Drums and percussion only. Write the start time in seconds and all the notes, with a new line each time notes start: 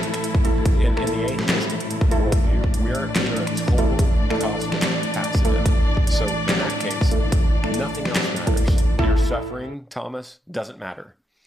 0.03 closed hi-hat
0.14 finger snap, closed hi-hat
0.24 closed hi-hat
0.35 kick
0.45 closed hi-hat
0.65 kick, closed hi-hat
0.97 finger snap
1.07 closed hi-hat
1.28 closed hi-hat
1.39 finger snap, snare
1.49 snare, clap, closed hi-hat
1.70 closed hi-hat
1.80 closed hi-hat
1.91 closed hi-hat
2.01 kick
2.11 closed hi-hat
2.32 kick, closed hi-hat
2.64 kick
2.74 closed hi-hat
2.95 closed hi-hat
3.16 snare, clap, closed hi-hat
3.26 finger snap
3.36 closed hi-hat
3.47 finger snap, closed hi-hat
3.57 closed hi-hat
3.68 kick
3.78 closed hi-hat
3.99 kick, closed hi-hat
4.30 finger snap
4.41 closed hi-hat
4.61 closed hi-hat
4.72 finger snap, snare
4.82 snare, clap, closed hi-hat
5.03 closed hi-hat
5.14 closed hi-hat
5.24 closed hi-hat
5.35 kick
5.45 closed hi-hat
5.66 kick, closed hi-hat
5.97 kick
6.07 closed hi-hat
6.28 closed hi-hat
6.49 snare, clap, closed hi-hat
6.60 finger snap
6.70 closed hi-hat
6.80 finger snap, closed hi-hat
6.91 closed hi-hat
7.01 kick
7.11 closed hi-hat
7.32 kick, closed hi-hat
7.64 finger snap
7.74 closed hi-hat
7.95 closed hi-hat
8.05 finger snap, snare
8.16 snare, clap, closed hi-hat
8.36 closed hi-hat
8.47 kick, closed hi-hat
8.57 closed hi-hat
8.68 kick
8.78 closed hi-hat
8.99 kick, floor tom